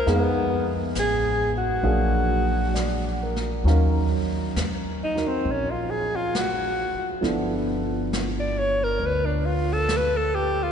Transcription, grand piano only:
0.06 1.85 G#3 soft
0.06 1.85 B3 soft
0.06 1.85 D#4 medium
0.06 1.83 G#4 medium
0.06 1.82 F5 soft
1.83 3.63 F#3 soft
1.83 3.66 A#3 soft
1.83 3.66 D4 soft
1.83 3.67 G#4 medium
1.83 3.66 F5 soft
2.74 3.47 D5 soft
3.23 3.69 A#4 soft
3.65 7.22 F#3 medium
3.65 7.22 C#4 soft
3.65 5.13 D#4 soft
3.65 7.24 F5 soft
3.70 5.16 A#4 medium
5.15 7.23 D#4 soft
5.15 7.23 F#4 soft
5.15 7.24 A#4 soft
7.21 10.71 F3 soft
7.21 10.71 B3 soft
7.21 10.71 D4 soft
7.21 10.71 E4 soft
7.21 10.71 A4 medium

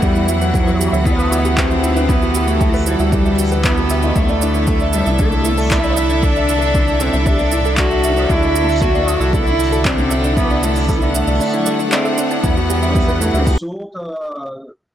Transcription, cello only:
0.01 0.29 G3 loud
0.27 1.06 F#3 loud
1.04 1.58 B3 loud
1.56 2.10 C4 loud
2.08 2.48 B3 loud
2.47 2.88 A3 loud
2.87 3.64 G3 loud
3.65 4.17 B3 loud
4.16 4.96 A3 loud
4.94 5.20 G3 medium
5.20 5.72 A3 loud
5.71 6.25 E4 loud
6.23 7.03 D4 loud
7.02 7.19 C4 loud
7.20 7.28 E4 medium
7.27 7.78 D4 loud
7.76 8.31 F#4 loud
8.30 8.82 E4 loud
8.81 9.34 F#4 loud
9.33 9.87 E4 loud
9.86 10.37 C4 loud
10.38 10.65 B3 loud
10.64 10.92 A3 medium
10.90 11.16 B3 medium
11.15 11.94 A3 loud
11.93 12.43 C4 loud
12.43 13.22 B3 loud
13.21 13.41 A3 loud
13.39 13.47 C4 medium
13.46 13.58 B3 loud

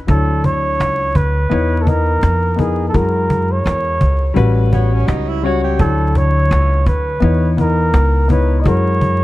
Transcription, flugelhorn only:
0.10 0.46 A4 medium
0.45 1.18 C#5 loud
1.16 1.83 B4 medium
1.82 1.89 A4 medium
1.88 2.61 A#4 medium
2.60 2.88 G#4 medium
2.89 2.97 A4 medium
2.96 3.53 A#4 medium
3.52 4.58 C#5 medium
5.80 6.18 A4 loud
6.17 6.87 C#5 loud
6.88 7.55 B4 loud
7.60 8.27 A#4 medium
8.31 8.62 B4 medium
8.61 8.69 D#5 medium
8.68 9.23 C#5 medium

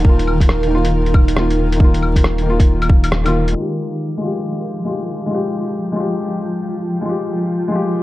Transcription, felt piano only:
0.00 0.67 D#3 medium
0.00 0.05 A#3 medium
0.00 0.09 F4 loud
0.05 0.69 A#3 medium
0.05 0.71 F4 medium
0.67 1.32 D#3 medium
0.67 1.34 A#3 medium
0.75 1.36 F4 loud
1.35 1.74 D#3 medium
1.35 1.79 A#3 medium
1.39 1.79 F4 medium
1.76 2.40 D#3 medium
1.80 2.44 A#3 medium
1.80 2.46 F4 loud
2.42 3.21 D#3 loud
2.42 3.23 A#3 medium
2.50 3.25 F4 loud
3.24 3.52 D#3 loud
3.24 3.54 A#3 medium
3.28 3.54 F4 loud
3.52 4.16 G#3 medium
3.56 4.19 F4 medium
3.60 4.21 G4 medium
4.17 4.83 G#3 medium
4.17 4.85 F4 medium
4.25 4.87 G4 medium
4.85 5.25 G#3 medium
4.85 5.29 F4 medium
4.89 5.30 G4 medium
5.26 5.90 G#3 medium
5.30 5.94 F4 medium
5.30 5.96 G4 medium
5.92 7.00 G#3 medium
5.92 7.04 F4 medium
6.00 7.06 G4 medium
7.01 7.66 G#3 medium
7.01 7.69 F4 medium
7.09 7.71 G4 medium
7.68 8.02 G#3 medium
7.68 8.02 F4 medium
7.75 8.02 G4 medium

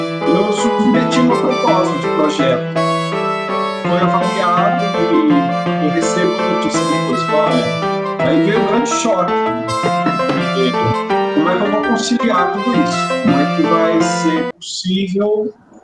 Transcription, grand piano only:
0.00 0.15 E3 medium
0.00 0.15 E4 medium
0.00 0.15 E5 medium
0.21 0.51 G#3 medium
0.21 0.51 G#4 medium
0.21 0.51 B4 medium
0.57 0.87 G#3 medium
0.57 0.88 G#4 medium
0.57 0.88 B4 medium
0.94 1.09 E3 medium
0.94 1.09 E4 medium
0.94 1.09 E5 medium
1.12 1.27 E3 medium
1.12 1.27 E4 medium
1.12 1.27 E5 medium
1.30 1.60 G3 medium
1.30 1.60 G4 medium
1.30 1.60 A4 medium
1.67 1.97 E3 medium
1.67 1.97 E4 medium
1.67 1.97 E5 medium
2.03 2.33 G3 medium
2.03 2.33 G4 medium
2.03 2.33 A4 medium
2.39 2.69 E3 medium
2.39 2.69 E4 medium
2.39 2.69 E5 medium
2.75 3.05 E3 medium
2.75 3.06 E4 medium
2.75 3.06 E5 medium
3.12 3.42 G3 medium
3.12 3.42 G4 medium
3.12 3.42 A4 medium
3.49 3.78 G3 medium
3.49 3.79 G4 medium
3.49 3.79 A4 medium
3.84 3.99 F3 medium
3.84 3.99 F4 medium
3.84 4.00 F5 medium
4.02 4.17 F3 medium
4.02 4.17 F4 medium
4.02 4.17 F5 medium
4.20 4.50 A3 medium
4.20 4.50 A4 medium
4.20 4.51 C5 medium
4.57 4.87 F3 medium
4.57 4.87 F4 medium
4.57 4.87 F5 medium
4.94 5.23 A3 medium
4.94 5.23 A4 medium
4.94 5.24 C5 medium
5.30 5.59 F3 medium
5.30 5.60 F4 medium
5.30 5.60 F5 medium
5.66 5.96 F3 medium
5.66 5.96 F4 medium
5.66 5.96 F5 medium
6.02 6.32 A3 medium
6.02 6.32 A4 medium
6.02 6.32 C5 medium
6.38 6.68 A3 medium
6.38 6.68 A4 medium
6.38 6.69 C5 medium
6.74 6.89 E3 medium
6.74 6.89 E4 medium
6.74 6.89 E5 medium
6.92 7.22 E3 medium
6.92 7.22 E4 medium
6.92 7.22 E5 medium
7.28 7.43 A3 medium
7.28 7.44 A4 medium
7.28 7.44 A5 medium
7.46 7.76 E3 medium
7.46 7.77 E4 medium
7.46 7.77 E5 medium
7.82 8.12 G3 medium
7.82 8.13 G4 medium
7.82 8.13 G5 medium
8.19 8.49 E3 medium
8.19 8.49 E4 medium
8.19 8.49 E5 loud
8.55 8.71 G3 medium
8.55 8.70 G4 medium
8.55 8.71 G5 medium
8.73 8.88 A#3 medium
8.73 8.89 A#4 medium
8.73 8.89 A#5 medium
8.91 9.21 E4 medium
8.91 9.22 E5 medium
8.91 9.22 E6 medium
9.28 9.43 A3 medium
9.28 9.43 A4 medium
9.28 9.43 A5 medium
9.46 9.76 E4 medium
9.46 9.76 E5 medium
9.46 9.76 E6 medium
9.83 10.13 F3 medium
9.83 10.13 F4 medium
9.83 10.13 F5 medium
10.19 10.34 C4 medium
10.19 10.34 C5 medium
10.19 10.34 C6 medium
10.37 10.67 F3 medium
10.37 10.67 F4 loud
10.37 10.67 F5 medium
10.73 11.03 A3 medium
10.73 11.03 A4 medium
10.73 11.04 A5 medium
11.10 11.40 G3 medium
11.10 11.40 G4 medium
11.10 11.40 G5 loud
11.46 11.61 A#3 medium
11.46 11.61 A#4 medium
11.46 11.62 A#5 medium
11.65 11.80 D4 medium
11.65 11.80 D5 medium
11.65 11.80 D6 medium
11.83 12.13 G4 medium
11.83 12.13 G5 medium
11.83 12.13 G6 medium
12.19 12.34 C4 medium
12.19 12.34 C5 medium
12.19 12.34 C6 medium
12.38 12.67 G4 medium
12.38 12.67 G5 medium
12.38 12.68 G6 medium
12.74 13.03 F3 medium
12.74 13.04 F4 medium
12.74 13.04 F5 medium
13.10 13.25 C4 medium
13.10 13.25 C5 medium
13.10 13.25 C6 medium
13.28 13.58 F3 loud
13.28 13.58 F4 medium
13.28 13.58 F5 medium
13.64 13.94 A3 medium
13.64 13.94 A4 medium
13.64 13.94 A5 medium
14.00 14.30 F3 medium
14.00 14.30 F4 medium
14.00 14.30 F5 medium
14.36 14.51 B3 medium
14.36 14.51 B4 medium
14.36 14.51 B5 medium

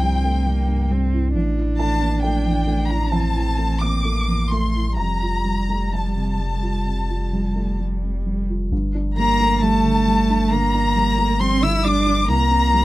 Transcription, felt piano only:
0.00 0.68 G2 medium
0.00 0.03 G3 soft
0.00 0.38 G3 soft
0.00 0.24 A3 soft
0.00 1.13 E4 medium
0.00 0.87 G5 medium
0.00 1.37 A5 medium
0.00 1.37 A#5 medium
0.00 1.37 C6 medium
0.24 0.47 A3 soft
0.46 0.82 G3 medium
0.68 1.03 G2 soft
0.90 1.26 G3 soft
1.13 1.35 E4 medium
1.36 3.08 A1 medium
1.57 1.92 E4 medium
1.79 2.14 A3 medium
1.79 2.20 A5 medium
2.01 2.23 A#3 soft
2.23 2.58 A3 medium
2.23 2.85 G5 medium
2.46 2.81 E2 soft
2.67 3.02 A3 medium
2.89 3.26 E4 soft
2.89 3.11 A#5 medium
3.12 3.49 E2 medium
3.12 3.78 A5 medium
3.35 3.72 E4 medium
3.58 3.95 A3 soft
3.81 4.05 A#3 soft
3.81 4.47 D6 medium
4.05 4.42 A4 soft
4.28 4.65 E2 soft
4.51 4.89 A3 soft
4.51 4.95 C6 soft
4.75 4.98 E4 soft
4.97 6.82 F2 soft
4.97 5.88 A#5 medium
5.22 5.60 F4 soft
5.45 5.83 G3 soft
5.69 5.93 A3 soft
5.92 6.30 G3 soft
5.92 7.75 A5 soft
6.16 6.53 C3 soft
6.40 6.77 G3 soft
6.62 7.00 F4 soft
6.86 7.23 C3 soft
7.09 7.46 F4 soft
7.33 7.70 G3 soft
7.56 7.79 A3 soft
7.80 8.16 G3 soft
8.02 8.39 C3 soft
8.27 8.63 G3 soft
8.49 8.72 F4 soft
8.72 10.48 G2 medium
8.95 9.31 D4 medium
9.17 9.53 G3 medium
9.40 9.62 A3 soft
9.63 9.98 G3 medium
9.85 10.20 D3 medium
10.07 10.43 G3 medium
10.30 10.65 D4 medium
10.52 10.87 D3 medium
10.74 11.10 D4 soft
10.96 11.32 G3 medium
11.18 11.40 A3 soft
11.40 11.76 G3 medium
11.62 11.98 D3 soft
11.85 12.20 G3 medium
12.06 12.29 D4 medium
12.29 12.84 C2 medium
12.51 12.84 C4 medium
12.74 12.84 G3 soft

